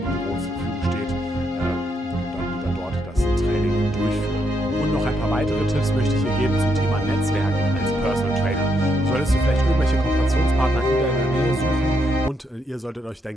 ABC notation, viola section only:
X:1
M:12/8
L:1/8
Q:3/8=78
K:Ab
V:1 name="Viola section"
F A, C F A, C F z C F A, C | A A A A A A A A A A A A | B B B B B B B B B B B B | c c c c c c c c c c c c |]